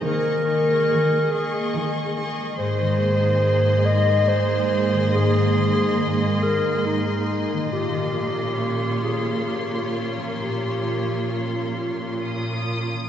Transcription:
<<
  \new Staff \with { instrumentName = "Violin section" } { \time 3/4 \key aes \major \tempo 4 = 69 r2. | r2. | r2. | r2. |
r2 ees'''4 | }
  \new Staff \with { instrumentName = "Violin section" } { \time 3/4 \key aes \major << { des'''8 des'''4 des'''4 des'''8 | c'''2.~ | c'''2. | c'''2.~ |
c'''2~ c'''8. r16 | } \\ { ees''8 ees''4 ees''4 ees''8 | ees''2.~ | ees''2.~ | ees''4 des''2~ |
des''2~ des''8. r16 | } >> }
  \new Staff \with { instrumentName = "Clarinet" } { \time 3/4 \key aes \major bes'4. aes'8 r4 | c''4. ees''8 c''4 | aes'4. bes'8 ees'4 | g'4. aes'8 g'8 r8 |
g'4 f'4 r4 | }
  \new Staff \with { instrumentName = "Viola section" } { \time 3/4 \key aes \major <bes aes'>8 <bes aes'>4 <bes aes'>4 <bes aes'>8 | <bes aes'>2.~ | <bes aes'>2. | <bes f'>2.~ |
<bes f'>2~ <bes f'>8. r16 | }
  \new Staff \with { instrumentName = "Harp" } { \time 3/4 \key aes \major <ees aes bes ees' bes'>16 aes16 ees'16 des''16 aes'16 ees''16 aes'16 ees''16 aes'16 des''16 ees'16 aes16 | aes,16 ees16 bes16 ees'16 c'''16 bes'8 bes'8 ees'16 bes16 ees16 | aes,16 bes16 ees16 ees'8 bes'8 bes'8 ees'16 bes16 ees16 | bes,16 f16 bes16 des'8 bes'8 bes'8 des'16 bes16 f16 |
bes,16 bes16 f16 des'8 bes'8 bes'8 des'16 bes16 f16 | }
  \new Staff \with { instrumentName = "Cello section" } { \clef bass \time 3/4 \key aes \major ees4 ees4 ees4 | aes,2.~ | aes,2. | bes,2.~ |
bes,2~ bes,8. r16 | }
>>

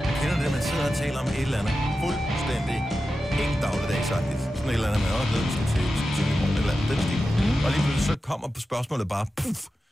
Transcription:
<<
  \new Staff \with { instrumentName = "Lead electric guitar" } { \time 4/4 \key d \minor \tempo 4 = 147 d''8 f''8 d''4. r4. | a''8 g''8.~ g''32 d''32 f''8 f''8 g''8 f''8 d''8~ | d''2.~ d''8 r8 | r1 |
r1 | }
  \new Staff \with { instrumentName = "Distorted electric guitar" } { \clef bass \time 4/4 \key d \minor <d, a, d>8 r4 <d, a, d>8 r2 | <d, a, d>8 r4 <d, a, d>8 r2 | <d, a, d>8 r4 <d, a, d>8 r2 | <d, a, d>4 <f, c f>8 <d, a,>8 <d, a, d>8 <d a d'>4 <g, d g>8 |
<d, a, d>4 <f, c f>8 <d, a,>8 <d, a, d>8 <d a d'>4 <g, d g>8 | }
  \new Staff \with { instrumentName = "Overdriven electric guitar" } { \clef bass \time 4/4 \key d \minor <d, a, d>8 r4 <d, a, d>8 r2 | <d, a, d>8 r4 <d, a, d>8 r2 | <d, a, d>8 r4 <d, a, d>8 r2 | r1 |
r1 | }
  \new Staff \with { instrumentName = "Fingered electric bass" } { \clef bass \time 4/4 \key d \minor d,,8 c,8 d,,8 d,,8 c,4 d,,4 | d,,8 c,8 d,,8 d,,8 c,4 d,,4 | d,,8 c,8 d,,8 d,,8 c,4 d,,4 | d,,4 f,,8 d,,8 d,,8 d,4 g,,8 |
d,,4 f,,8 d,,8 d,,8 d,4 g,,8 | }
  \new DrumStaff \with { instrumentName = "Drums" } \drummode { \time 4/4 <hho bd>4 <hho sn>4 hho4 <hho sn>8. sn16 | <hho bd>8 sn8 <hho sn>4 hho4 <hho sn>8. sn16 | <hho bd>8 sn8 <hho sn>4 hho4 sn8 toml16 tomfh16 | <cymc bd>8 cymc8 <cymc sn>8 cymc8 <cymc bd>8 cymc8 <cymc sn>8 cymc8 |
<cymc bd>8 cymc8 <cymc sn>16 sn16 cymc8 <cymc bd>8 cymc8 <cymc sn>8 <cymc bd>8 | }
>>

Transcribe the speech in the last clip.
kender du det, man sidder og taler om et eller andet fuldstændig helt dagligdagsagtigt. Sådan et eller andet, man er glad, vi skal til, vi skal til i morgen, et eller andet, den stil. Mm. Og lige pludselig så kommer på spørgsmålet bare, puff,